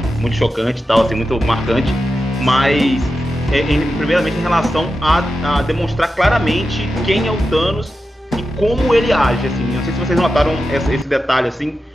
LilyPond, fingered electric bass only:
\new Staff \with { instrumentName = "Fingered electric bass" } { \clef bass \time 4/4 \key d \minor \tempo 4 = 65 d,,8 r8 d,,8 d,,8 c,4~ c,16 e,,8 d,,16~ | d,,16 a,,8. e,,16 d,,16 f,,8 d,,8 r16 d,,4 f,,16 | d,,8 r8 d,,8 d,,8 c,4~ c,16 e,,8 d,,16 | }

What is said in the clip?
muito chocante e tal, assim, muito marcante. Mas, é, em, primeiramente, em relação a, a, demonstrar claramente quem é o Thanos e como ele age, assim. Eu não sei se vocês notaram esse, esse detalhe, assim,